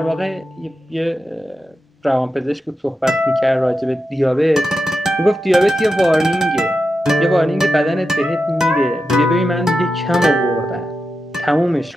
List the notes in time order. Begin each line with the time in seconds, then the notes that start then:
Already playing: D3 A3 B3 D4 E4 G4 A4 B4
1.12 G#4
1.48 G4
3.07 E5
4.56 D5
4.64 D5
4.71 D5
4.76 D5
4.86 D5
4.92 D5
5.06 G5
5.54 G5
5.61 G5
5.68 G5
5.78 G5
5.84 G5
5.91 G5
5.99 G5
6.04 G5
6.14 G5
6.20 G5
6.25 G5
6.33 G5
6.41 G5
6.58 E5
7.06 D3 D5
7.60 D5
8.10 E5
8.61 D5
9.10 B2 B4
9.67 A4
10.14 A4
10.22 G4 D5
11.34 D5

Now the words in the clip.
واقع یه روانپزشک بود صحبت می‌کرد راجع به دیابت. می‌گفت دیابت یه warning ه. یه warning بدنت بهت میده. میگه ببین من دیگه کم آوردم تمومش